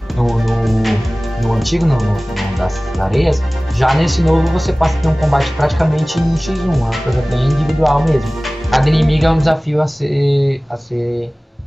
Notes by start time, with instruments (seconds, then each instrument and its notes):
Already playing: harp G4 A4 C5 D5
0.01 harp F4
0.10 808-style bass G1, supersaw synth A#3 F4 G4 D5 G5, harp F4, kick, closed hi-hat
0.20 harp A#4
0.29 harp F4, closed hi-hat
0.39 harp D5
0.48 harp F4, closed hi-hat
0.58 harp F5
0.67 harp F4, kick, open hi-hat
0.77 harp A#4
0.86 harp F4, clap, closed hi-hat
0.96 harp A#4
1.05 808-style bass G1, supersaw synth A#3 F4 G4 D5 G5, harp F4, closed hi-hat
1.15 harp D5
1.24 harp F4, closed hi-hat
1.34 harp F5
1.43 harp F4, closed hi-hat
1.53 harp A#4
1.62 808-style bass G1, supersaw synth A#3 F4 G4 D5 A#5, harp F4, kick, closed hi-hat
1.72 harp A#4
1.81 harp F4, closed hi-hat
1.91 harp D5
2.00 harp F4, closed hi-hat
2.10 harp F5
2.18 harp F4, open hi-hat
2.29 harp A#4
2.38 harp F4, clap, closed hi-hat
2.48 harp A#4
2.57 808-style bass G1, supersaw synth A#3 F4 G4 D5 G5, harp F4, closed hi-hat
2.67 harp D5
2.76 harp F4, closed hi-hat
2.86 harp F5
2.95 harp F4, kick, closed hi-hat
3.05 harp A#4
3.14 808-style bass C2, supersaw synth D4 G4 C5 F5 A#5, harp F4, kick, closed hi-hat
3.24 harp A#4
3.33 harp F4, closed hi-hat
3.43 harp C5
3.52 harp F4, closed hi-hat
3.62 harp D5
3.71 harp F4, kick, open hi-hat
3.81 harp A#4
3.90 harp F4, clap, closed hi-hat
4.00 harp A#4
4.08 808-style bass C2, supersaw synth D4 G4 C5 F5 A#5, harp F4, closed hi-hat
4.19 harp C5
4.27 harp F4, closed hi-hat
4.38 harp D5
4.46 harp F4, closed hi-hat
4.57 harp A#4
4.65 808-style bass C2, supersaw synth D4 G4 C5 F5 A#5, harp F4, kick, closed hi-hat
4.76 harp A#4
4.84 harp F4, clap, closed hi-hat
4.95 harp C5
5.03 harp F4, closed hi-hat
5.14 harp D5
5.22 harp F4, open hi-hat
5.33 harp A#4
5.41 harp F4, clap, closed hi-hat
5.52 harp A#4
5.60 harp G4, closed hi-hat
5.71 808-style bass C2, supersaw synth D4 G4 C5 F5 A5, harp G4
5.79 harp F4, closed hi-hat
5.90 harp C5
5.98 harp A#4, closed hi-hat
6.09 harp A#4
6.17 808-style bass G1, supersaw synth A#3 F4 G4 D5 G5, harp F4, synth pluck G5, kick, closed hi-hat, crash
6.28 harp A#4
6.36 harp F4, closed hi-hat
6.47 harp D5
6.55 harp F4, closed hi-hat
6.66 harp F5
6.74 harp F4, kick, open hi-hat
6.85 harp A#4
6.93 harp F4, synth pluck E5, clap, closed hi-hat
7.04 harp A#4
7.12 808-style bass G1, supersaw synth A#3 F4 G4 D5 G5, harp F4, closed hi-hat
7.23 harp D5
7.31 harp F4, closed hi-hat
7.42 harp F5
7.50 harp F4, closed hi-hat
7.61 harp A#4
7.69 808-style bass G1, supersaw synth A#3 F4 G4 D5 A#5, synth pluck F5, kick, closed hi-hat
7.80 harp A#4
7.88 harp F4, closed hi-hat
7.99 harp D5
8.07 harp F4, closed hi-hat
8.18 harp F5
8.26 harp F4, open hi-hat
8.37 harp A#4
8.45 harp F4, synth pluck D5, clap, closed hi-hat
8.56 harp A#4
8.64 808-style bass G1, supersaw synth A#3 F4 G4 D5 G5, harp F4, closed hi-hat
8.75 harp D5
8.83 harp F4, closed hi-hat
8.94 harp F5
9.02 harp F4, kick, closed hi-hat
9.13 harp A#4
9.21 808-style bass A1, supersaw synth A3 E4 G4 C5 G5, harp E4, synth pluck E5, kick, closed hi-hat
9.32 harp A4
9.40 harp E4, closed hi-hat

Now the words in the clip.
no, no, no antigo, no, no, no das areias, já nesse novo você passa a ter um combate praticamente um x1, uma coisa bem individual mesmo. Cada inimigo é um desafio a ser, a ser